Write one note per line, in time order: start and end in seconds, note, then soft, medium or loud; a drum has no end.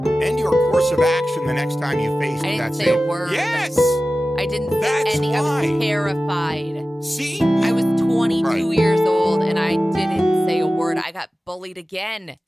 0.00 0.97 D2 medium
0.00 1.44 D3 medium
0.05 1.46 A4 medium
0.52 0.73 B4 medium
0.73 0.97 C5 medium
0.98 2.85 B4 medium
0.98 muted steel-string acoustic guitar stroke medium
1.45 5.12 D3 medium
1.92 3.76 A4 medium
2.39 3.79 E4 soft
2.85 3.77 C5 medium
2.85 muted steel-string acoustic guitar stroke medium
3.76 4.66 D2 medium
3.76 5.59 B4 medium
4.68 6.04 A4 medium
4.68 muted steel-string acoustic guitar stroke medium
5.13 7.40 D3 medium
5.61 7.36 E4 soft
6.05 7.36 A4 soft
6.50 muted steel-string acoustic guitar stroke medium
7.40 8.31 C3 medium
7.40 8.75 E3 soft
7.40 9.23 G3 soft
7.40 8.77 E4 medium
8.31 muted steel-string acoustic guitar stroke medium
8.76 11.02 E3 medium
8.76 9.93 A4 loud
9.24 11.04 G3 soft
9.70 11.03 E4 soft
9.95 10.17 G4 medium
10.15 11.04 F#4 medium
10.15 muted steel-string acoustic guitar stroke medium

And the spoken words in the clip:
and your course of action the next time you faced I didn't that say a same word. Yes. I didn't say That's any. I why. was terrified. See? You- I was 22 Right. years old and I didn't say a word. I got bullied again.